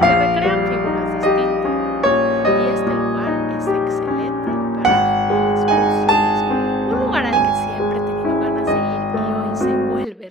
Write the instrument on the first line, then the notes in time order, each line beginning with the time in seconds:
grand piano
0.01 A#1 F5
0.45 G3
0.85 D#4
1.23 G4 D#5
1.65 C#4
2.03 A#2 C#5
2.45 G3 D#5
2.87 A#2
3.27 D#4
3.67 G4
4.07 C#4
4.47 A#2
4.85 G#1 F#5
5.30 G#3
5.68 D#4 G#5
6.09 G#4 A5
6.50 C4
6.91 D#2
7.33 G#1 G#5
7.79 G#3
8.24 C#4 E4
8.67 G#1 D#5
9.14 A3
9.60 C4 F#4